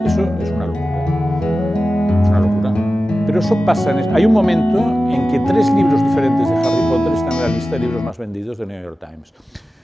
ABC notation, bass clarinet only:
X:1
M:4/4
L:1/16
Q:1/4=89
K:A
V:1 name="Bass clarinet" clef=bass
G, F, E,2 D, C, D,2 E, F, G,6 | A,2 G,4 F,2 A,4 B,4 | C6 E8 z2 |]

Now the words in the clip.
Eso es una locura. Es una locura. Pero eso pasa, hay un momento en que tres libros diferentes de Harry Potter están en la lista de libros más vendidos de New York Times.